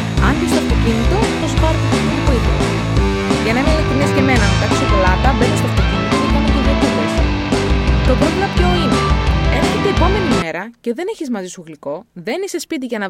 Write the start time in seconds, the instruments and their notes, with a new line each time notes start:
0.00 picked electric bass A1, distorted electric guitar A2 E3
0.17 picked electric bass C2, distorted electric guitar C3 G3 C4, kick, open hi-hat
0.35 picked electric bass E2, distorted electric guitar E3 B3 E4
0.52 snare, open hi-hat
0.70 picked electric bass A1, distorted electric guitar A2 E3 A3, kick
0.87 picked electric bass C2, distorted electric guitar C3 G3 C4, open hi-hat
1.05 kick
1.22 picked electric bass E2, distorted electric guitar E3 B3 E4, snare, open hi-hat
1.40 picked electric bass A1, distorted electric guitar A2 E3 A3
1.56 picked electric bass A1, distorted electric guitar A2 E3 A3, transistor combo organ E4 A4 C#5, kick, open hi-hat
1.92 picked electric bass D2, distorted electric guitar D3 A3 D4, snare, open hi-hat
2.09 picked electric bass A1, distorted electric guitar A2 E3 A3
2.26 kick, open hi-hat
2.44 picked electric bass G1, distorted electric guitar G2 D3 G3, kick
2.60 picked electric bass A1, distorted electric guitar A2 E3 A3, snare, open hi-hat
2.79 picked electric bass A1, distorted electric guitar A2 E3
2.95 picked electric bass G2, distorted electric guitar G3 D4, transistor combo organ D4 G4 D5, kick, open hi-hat
3.00 distorted electric guitar G4
3.29 picked electric bass D2, distorted electric guitar D3, transistor combo organ E4 A4 C#5, snare, open hi-hat
3.34 distorted electric guitar A3 D4
3.49 picked electric bass A1, distorted electric guitar A2 E3 A3
3.64 picked electric bass G1, distorted electric guitar G2, transistor combo organ D4 G4 D5, kick, snare
3.68 distorted electric guitar D3 G3
4.01 picked electric bass G2, distorted electric guitar G3 D4 G4, mid tom
4.18 floor tom
4.34 picked electric bass A1, distorted electric guitar A2, transistor combo organ E4 A4 C#5, lead electric guitar G5, kick, crash
4.38 distorted electric guitar E3 A3
4.71 picked electric bass A1, distorted electric guitar A2 E3, lead electric guitar E5, snare, crash
4.75 distorted electric guitar A3
4.89 distorted electric guitar E3 A3, lead electric guitar C5, kick
5.07 picked electric bass C#2, lead electric guitar A4, kick, crash
5.24 lead electric guitar A4, kick
5.40 picked electric bass E2, distorted electric guitar A2 E3, snare, crash
5.44 distorted electric guitar A3
5.59 distorted electric guitar A3
5.63 distorted electric guitar E3
5.76 picked electric bass A1, distorted electric guitar A2 E3 A3, lead electric guitar G5, kick, crash
5.95 lead electric guitar E5
6.11 picked electric bass E2, distorted electric guitar A2 E3 A3, lead electric guitar C5, snare, crash
6.28 distorted electric guitar E3 A3, lead electric guitar A4, kick
6.47 picked electric bass F#2, lead electric guitar G4, kick, crash
6.65 lead electric guitar E4, kick
6.80 picked electric bass G2, distorted electric guitar A2 E3, lead electric guitar E4, snare, crash
6.85 distorted electric guitar A3
6.99 distorted electric guitar E3 A3
7.16 picked electric bass G1, distorted electric guitar G2 D3, transistor combo organ D4 G4 B4, kick, crash
7.20 distorted electric guitar G3
7.50 picked electric bass G1, distorted electric guitar G2 D3, snare, crash
7.54 distorted electric guitar G3
7.68 distorted electric guitar G3, kick
7.72 distorted electric guitar D3
7.87 picked electric bass B1, kick, crash
8.05 kick
8.20 picked electric bass D2, distorted electric guitar G2 D3, snare, crash
8.25 distorted electric guitar G3
8.39 distorted electric guitar G3
8.43 distorted electric guitar D3
8.56 picked electric bass G1, distorted electric guitar G2 D3 G3, lead electric guitar G5, kick, crash
8.77 lead electric guitar E5
8.91 picked electric bass D2, distorted electric guitar G2 D3, lead electric guitar D5, snare, crash
8.95 distorted electric guitar G3
9.07 distorted electric guitar D3 G3, lead electric guitar A4, kick
9.27 picked electric bass E2, lead electric guitar G4, kick, crash
9.45 lead electric guitar E4, kick
9.59 picked electric bass E2, distorted electric guitar G2 D3, lead electric guitar G4, snare, crash
9.63 distorted electric guitar G3
9.77 distorted electric guitar G3
9.82 distorted electric guitar D3
9.93 picked electric bass A1, distorted electric guitar A2 E3 A3, lead electric guitar G5, kick, crash
9.98 transistor combo organ E4 A4 C#5
10.31 picked electric bass A1, distorted electric guitar A2 E3, lead electric guitar E5, snare, crash
10.35 distorted electric guitar A3